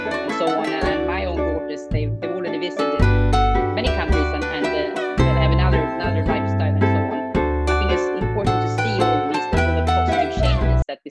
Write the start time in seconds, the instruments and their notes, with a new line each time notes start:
Already playing: ukulele A4, resonator guitar played with a steel bar B4
0.05 ukulele C#4 E4 A4
0.11 resonator guitar played with a steel bar F#4 D5
0.27 ukulele C#4 E4 A4 B4, resonator guitar played with a steel bar E5
0.32 resonator guitar played with a steel bar A4
0.47 resonator guitar played with a steel bar A4 F#5
0.58 ukulele C#4 E4 A4
0.64 resonator guitar played with a steel bar G4 E5
0.81 upright bass D2, ukulele D4 F#4 A4 D5, resonator guitar played with a steel bar D5
0.86 resonator guitar played with a steel bar F#4
1.36 ukulele D4 F#4 A4 D5
1.91 upright bass A1
2.22 ukulele D4 F#4 D5
2.46 ukulele D4 F#4 A4 D5
2.77 resonator guitar played with a steel bar C#4 A4, ukulele D4 F#4 D5
2.99 upright bass G1, ukulele D4 F#4 G4 B4, resonator guitar played with a steel bar B4
3.04 resonator guitar played with a steel bar D4
3.33 resonator guitar played with a steel bar A4 F#5
3.55 ukulele D4 F#4 G4 B4
3.84 upright bass D2, ukulele D4 F#4 B4, resonator guitar played with a steel bar G4 E5
4.08 upright bass D2, ukulele D4 F#4 G4 B4
4.12 resonator guitar played with a steel bar F#4 D5
4.41 resonator guitar played with a steel bar D4 B4
4.61 ukulele D4 F#4 G4 B4, resonator guitar played with a steel bar G4 E5
4.94 ukulele D4 F#4 B4, resonator guitar played with a steel bar F#4 D5
5.18 upright bass C2, ukulele C4 E4 G4 A4, resonator guitar played with a steel bar E4 C5
5.72 ukulele C4 E4 G4 A4
6.03 upright bass G2, ukulele C4 E4 A4
6.26 upright bass G2, ukulele C4 E4 G4 A4
6.81 ukulele C4 E4 G4 A4
7.11 ukulele C4 E4 A4
7.34 upright bass D2, ukulele D4 F#4 A4 C5
7.67 resonator guitar played with a steel bar F#4 D5
7.89 ukulele D4 F#4 A4 C5
8.21 upright bass A1, ukulele D4 F#4 A4
8.44 upright bass A1, ukulele D4 F#4 A4 C5, resonator guitar played with a steel bar A4 F#5
8.78 resonator guitar played with a steel bar B4 G5
8.98 ukulele D4 F#4 A4 C5, resonator guitar played with a steel bar A4 F#5
9.29 ukulele D4 F#4 A4
9.34 resonator guitar played with a steel bar C5 A5
9.52 upright bass E2, ukulele E4 G4 B4 E5
9.57 resonator guitar played with a steel bar B4 G5
9.87 resonator guitar played with a steel bar A4 F#5
10.07 ukulele E4 G4 B4 E5
10.12 resonator guitar played with a steel bar G4 E5
10.37 upright bass B1, ukulele E5
10.41 resonator guitar played with a steel bar D4, ukulele E4 B4
10.45 resonator guitar played with a steel bar B4
10.61 upright bass B1, ukulele E4 G4 B4 E5